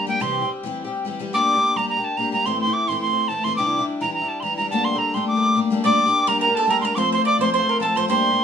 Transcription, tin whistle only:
0.08 G5
0.21 C6
1.34 D6
1.76 A#5
1.89 A#5
2.04 A5
2.17 A#5
2.33 A#5
2.45 C6
2.60 C6
2.73 D6
2.88 C6
3.00 C6
3.28 A5
3.44 C6
3.56 D6
4.01 A#5
4.13 A#5
4.28 A5
4.40 A#5 C6
4.56 A#5
4.70 A5
4.84 C6
4.98 A#5
5.14 C6
5.27 D6
5.85 D6
6.28 A#5
6.40 A#5
6.55 A5
6.68 A#5
6.81 A#5 C6
6.95 C6 D6
7.13 C6
7.25 D6
7.41 C6
7.53 C6
7.81 A5
7.96 C6
8.08 C6

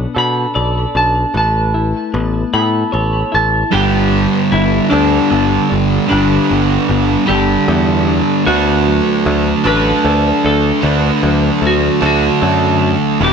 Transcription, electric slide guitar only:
Already playing: F#5
0.18 B5
0.97 A5
1.37 A5
2.54 B5
3.35 A5
3.72 G4
4.52 E4
4.90 D4
6.09 D4
7.28 G4
8.46 F#4
9.67 B4
10.46 A4
11.67 F#4
12.06 F#4
13.24 G4

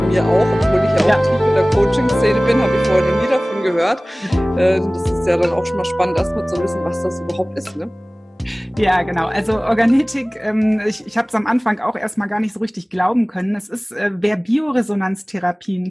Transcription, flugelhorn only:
0.27 A4
0.63 E5
1.02 C5
1.39 A4
1.76 B4
2.13 C5
4.35 G4
4.72 A4
5.46 B4
6.21 D5
6.59 C5
8.79 G4
9.17 A4
9.53 C5
10.26 E5
10.63 G5
11.02 C5

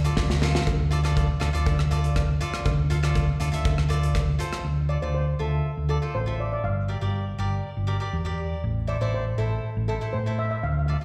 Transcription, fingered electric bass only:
0.17 D2
0.67 D2
1.41 D2
1.54 D2
2.66 D2
3.40 D2
3.53 D2
4.64 D2
5.03 D2
5.40 D2
5.77 D2
6.15 A1
6.63 G1
7.02 G1
7.38 G1
7.77 G1
8.13 E2
8.64 A1
9.01 A1
9.39 A1
9.77 A1
10.14 A2
10.63 D2
11.02 D2

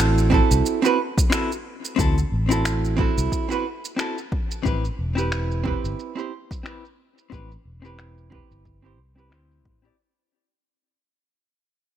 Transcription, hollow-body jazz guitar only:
Already playing: C4 E4 F#4 A4
0.30 C4 E4 F#4 A4
0.82 C4 E4 F#4 B4
1.30 C4 E4 F#4 A4
1.96 C4 E4 F#4
2.00 A4
2.49 C4 E4 F#4 A4
2.97 C4 E4 F#4
3.01 A4
3.49 C4 E4 F#4 B4
3.96 C4 E4 F#4 A4
4.63 C4 E4 G4 B4
5.15 C4 E4 G4
5.19 B4
5.64 C4 E4 G4 B4
6.15 C4 E4 G4 C5
6.63 C4 E4 G4 B4
7.30 C4 E4 G4 B4
7.82 C4 E4 G4 B4
8.30 C4 E4 G4 B4
8.82 C4 E4 G4 C5
9.16 C4 E4 G4 B4
9.30 C4 E4 G4 C5
9.82 C4 E4 G4 D5

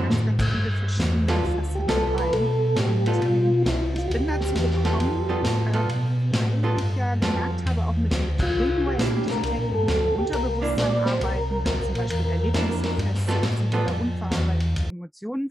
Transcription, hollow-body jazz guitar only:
1.28 G3 B3 F4 A4
1.88 G3 B3 F4 A4
3.06 G3 B3 F4 A4
4.85 G3 B3 F4 A4
5.29 G3 B3 F4 A4
5.73 G3 B3 F4 A4
6.63 G3 B3 F4 A4
7.22 G3 B3 F4 A4
8.99 A#3 D4 E4
10.62 A#3 D4 E4
12.55 A#3 D4 E4
13.27 G3 B3 F4 A4
13.73 G3 B3 F4 A4

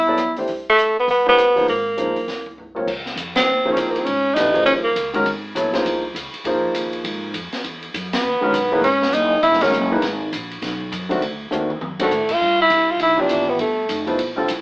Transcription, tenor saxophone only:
Already playing: E4
0.69 A3
0.99 B3
1.10 B3
1.29 B3
1.69 A#3
3.36 C4
3.72 C#4
3.80 C4
3.91 A#3
3.99 C4
4.05 C#4
4.34 D#4
4.65 C#4
4.84 A#3
8.14 B3
8.84 C#4
9.14 D#4
9.42 D#4 E4
9.62 C#4
12.03 A3
12.33 F4
12.62 E4
12.91 F4
13.03 E4
13.21 D4
13.49 B3
13.61 A3

